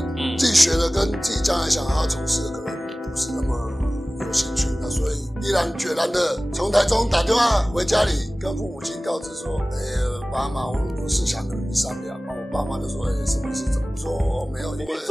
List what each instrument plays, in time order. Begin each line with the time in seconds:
Already playing: tonewheel organ F#3 C4 E4 B4, tine electric piano C4 E4 F#4 B4, clean electric guitar D4
0.00 fingered electric bass E2
0.20 clean electric guitar C4, maracas
0.35 closed hi-hat, maracas
0.59 clean electric guitar E4, maracas
0.73 muted clean electric guitar stroke, muted fingered electric bass stroke, kick, closed hi-hat, maracas
0.97 fingered electric bass F#2, clean electric guitar D4, kick, maracas
1.12 tine electric piano C4 E4 F#4 B4, clean electric guitar C4, finger snap, snare, closed hi-hat, maracas
1.36 kick, maracas
1.50 fingered electric bass G1, muted clean electric guitar stroke, closed hi-hat, maracas
1.74 clean electric guitar C4, maracas
1.88 fingered electric bass A1, tonewheel organ A3 G4, tine electric piano C4 E4 G4 B4, kick, closed hi-hat, maracas
2.16 maracas
2.27 clean electric guitar E4, closed hi-hat, maracas
2.52 muted fingered electric bass stroke, maracas
2.65 tine electric piano C4 E4 G4, clean electric guitar E4, finger snap, snare, closed hi-hat, maracas
2.68 tine electric piano B4, finger snap
2.90 maracas
3.04 fingered electric bass B1, muted clean electric guitar stroke, closed hi-hat
3.28 clean electric guitar C4, maracas
3.42 fingered electric bass C2, kick, closed hi-hat, maracas
3.67 snare, maracas
3.80 clean electric guitar D4, muted fingered electric bass stroke, kick, closed hi-hat, maracas
4.06 fingered electric bass B1, maracas
4.20 fingered electric bass A1, tine electric piano C4 E4 G4 B4, finger snap, muted clean electric guitar stroke, snare, closed hi-hat, maracas
4.22 finger snap
4.43 fingered electric bass A1, closed hi-hat, maracas
4.58 fingered electric bass F1, clean electric guitar C4, kick, closed hi-hat, maracas
4.81 fingered electric bass G1, clean electric guitar D4, maracas
4.95 fingered electric bass A1, tonewheel organ C3 D4 G4 B4, kick, closed hi-hat, maracas
5.20 closed hi-hat, maracas
5.35 tine electric piano G3 B3 C4 D4 B4, clean electric guitar A3, closed hi-hat, maracas
5.59 maracas
5.73 clean electric guitar C4, finger snap, cross-stick, closed hi-hat, maracas
5.98 maracas
6.11 tine electric piano A4, muted fingered electric bass stroke, muted clean electric guitar stroke, closed hi-hat, maracas
6.35 fingered electric bass G1, clean electric guitar D4, maracas
6.49 clean electric guitar E4, tine electric piano G4, closed hi-hat, maracas
6.74 cross-stick, maracas
6.88 muted clean electric guitar stroke, kick, closed hi-hat, maracas
7.12 clean electric guitar E4, kick, maracas
7.27 clean electric guitar C4, finger snap, cross-stick, closed hi-hat, maracas
7.51 fingered electric bass A1, kick, maracas
7.65 fingered electric bass G1, tonewheel organ F3 A3 B3 E4, tine electric piano F3 A3 B3 E4, muted clean electric guitar stroke, closed hi-hat
7.89 clean electric guitar G4, maracas
8.03 kick, closed hi-hat, maracas
8.31 maracas
8.42 clean electric guitar D4, closed hi-hat, maracas
8.66 maracas
8.80 tine electric piano F3 A3 B3 E4 D5, clean electric guitar E4, finger snap, cross-stick, closed hi-hat, maracas
9.05 maracas
9.18 muted clean electric guitar stroke, closed hi-hat, maracas
9.23 tine electric piano B4, muted fingered electric bass stroke
9.41 cross-stick, maracas
9.46 fingered electric bass G1, clean electric guitar F4
9.57 clean electric guitar G4, kick, closed hi-hat, maracas
9.61 tine electric piano A4
9.81 maracas
9.96 muted clean electric guitar stroke, kick, closed hi-hat, maracas
10.20 clean electric guitar G4, tine electric piano G4, closed hi-hat, maracas
10.34 fingered electric bass G#1, tonewheel organ D3 G#3, tine electric piano F3 B3 D4, finger snap, muted clean electric guitar stroke, cross-stick, closed hi-hat, maracas
10.60 fingered electric bass A#1, maracas
10.73 fingered electric bass G1, clean electric guitar E4, tine electric piano A#4, kick, closed hi-hat
10.96 clean electric guitar D4, maracas
11.11 fingered electric bass A1, tonewheel organ C3 G3 D4, tine electric piano G3 B4, kick, closed hi-hat, maracas
11.15 tine electric piano C4 D4
11.35 closed hi-hat, maracas
11.51 clean electric guitar A3, closed hi-hat, maracas
11.74 maracas
11.89 clean electric guitar C4, tine electric piano C5, finger snap, cross-stick, closed hi-hat, maracas
12.13 maracas
12.24 tine electric piano C#5, open hi-hat, maracas
12.29 tine electric piano D5, muted clean electric guitar stroke, muted fingered electric bass stroke
12.51 fingered electric bass G1, clean electric guitar D4, maracas
12.66 clean electric guitar E4, closed hi-hat, maracas
12.91 maracas
13.04 tine electric piano C3 G3 B3 D4 C#5, muted clean electric guitar stroke, kick, closed hi-hat, maracas
13.27 clean electric guitar E4, kick, closed hi-hat, maracas
13.43 clean electric guitar C4, tine electric piano C5, finger snap, cross-stick, closed hi-hat, maracas
13.67 fingered electric bass A1, kick, maracas
13.80 fingered electric bass G1, tonewheel organ F3 A3 E4, tine electric piano A4, muted clean electric guitar stroke, closed hi-hat
14.05 clean electric guitar G4, maracas
14.19 kick, closed hi-hat, maracas
14.47 maracas
14.59 clean electric guitar D4, closed hi-hat, maracas
14.83 maracas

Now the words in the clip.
嗯。自己学的跟自己将来想要从事的可能不是那么有兴趣，那所以毅然决然的从台中打电话回家里跟父母亲告知说，呃，爸妈，我有事想跟你们商量。啊，我爸妈就说，哎、什么事？怎么？我说、哦、没有，因为